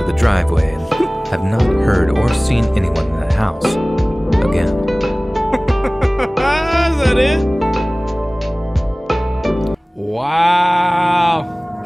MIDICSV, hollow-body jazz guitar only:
0, 0, Header, 1, 2, 480
1, 0, Start_track
1, 0, Key_signature, 1, "major"
1, 0, Tempo, 681818
1, 1124, Time_signature, 4, 2, 24, 8
1, 6861, End_track
2, 0, Start_track
2, 0, Title_t, "Hollow-body jazz guitar"
2, 0, Program_c, 0, 26
2, 0, Note_on_c, 0, 71, 105
2, 648, Note_off_c, 0, 71, 0
2, 651, Note_on_c, 0, 69, 89
2, 1133, Note_on_c, 0, 67, 83
2, 1142, Note_off_c, 0, 69, 0
2, 1421, Note_off_c, 0, 67, 0
2, 1421, Note_on_c, 0, 66, 83
2, 1509, Note_off_c, 0, 66, 0
2, 1517, Note_on_c, 0, 67, 77
2, 2444, Note_off_c, 0, 67, 0
2, 2573, Note_on_c, 0, 69, 89
2, 3049, Note_off_c, 0, 69, 0
2, 3051, Note_on_c, 0, 74, 96
2, 3405, Note_off_c, 0, 74, 0
2, 3437, Note_on_c, 0, 71, 91
2, 3771, Note_on_c, 0, 69, 91
2, 3779, Note_off_c, 0, 71, 0
2, 4013, Note_off_c, 0, 69, 0
2, 4015, Note_on_c, 0, 67, 95
2, 4250, Note_off_c, 0, 67, 0
2, 4258, Note_on_c, 0, 67, 79
2, 4498, Note_off_c, 0, 67, 0
2, 4500, Note_on_c, 0, 66, 74
2, 4739, Note_off_c, 0, 66, 0
2, 4740, Note_on_c, 0, 64, 75
2, 4978, Note_on_c, 0, 67, 82
2, 4979, Note_off_c, 0, 64, 0
2, 5329, Note_off_c, 0, 67, 0
2, 5361, Note_on_c, 0, 69, 72
2, 5806, Note_off_c, 0, 69, 0
2, 6413, Note_on_c, 0, 69, 82
2, 6632, Note_off_c, 0, 69, 0
2, 6652, Note_on_c, 0, 74, 100
2, 6861, Note_off_c, 0, 74, 0
2, 6861, End_track
0, 0, End_of_file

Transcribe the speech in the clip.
of the driveway and have not heard or seen anyone in that house again. Is that it? Wow.